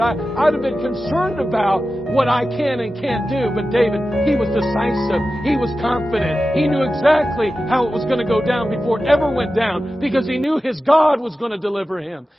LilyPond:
<<
  \new Staff \with { instrumentName = "Grand piano" } { \time 3/4 \key dis \minor \tempo 4 = 174 ais'8 gis'8 ais'8 b'8 d''4 | dis''4. b'8 ais'4 | dis''2. | gis''4 fis''4 dis''4 |
cis''8 b'8 cis''8 ais''8 gis''8 b''8 | ais''4 gis''4 eis''4 | dis''8 cis''8 dis''8 fis''8 gis''8 fis''8 | gis''4 fis''4 dis''4 |
cis''8 b'8 dis''4 cis''8 eis''8 | fis''2. | }
  \new Staff \with { instrumentName = "Grand piano" } { \clef bass \time 3/4 \key dis \minor ais,,4 <gis ais eis'>4 <gis ais eis'>4 | dis,4 <fis ais fis'>4 <fis ais fis'>4 | ais,4 <ais fis'>4 <fis ais fis'>4 | bis,,4 <fis gis gis'>4 <fis gis gis'>4 |
cis,4 <eis gis gis'>4 <eis gis gis'>4 | d,4 <eis ais gis'>4 <eis ais gis'>4 | dis,4 <dis cis' fis'>4 <dis cis' fis'>4 | gis,,4 <dis b fis'>4 <dis b fis'>4 |
b,,4 <dis gis gis'>4 <cis, eis gis gis'>4 | fis,4 <fis ais fis'>4 <fis ais fis'>4 | }
>>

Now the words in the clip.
I, I'd have been concerned about what I can and can't do, but David, he was decisive. He was confident. He knew exactly how it was going to go down before it ever went down because he knew his God was going to deliver him.